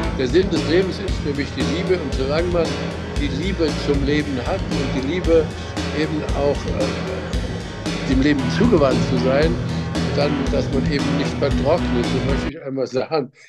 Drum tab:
RD |x-x-x-x-x-x-x-x-|x-x-x-x-x-x-x-x-|x-x-x-x-x-x-x-x-|x-x-x-x-x-x-x-x-|
SD |----o-------o---|----o-------o---|----o-------o---|----o-------o---|
BD |o-oo----o-------|o-oo----o-----o-|--oo----o-------|o-oo----o-----o-|

RD |x-x-x-x-x-x-x-x-|x-x-x-x-x-x-x-x-|
SD |----o-------o---|----o-------o---|
BD |--oo----o-------|o-oo----o-----o-|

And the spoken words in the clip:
der Sinn des Lebens ist für mich die Liebe und solange man die Liebe zum Leben hat und die Liebe eben auch äh, dem Leben zugewandt zu sein, dann, dass man eben nicht vertrocknet, so möchte ich einmal sagen,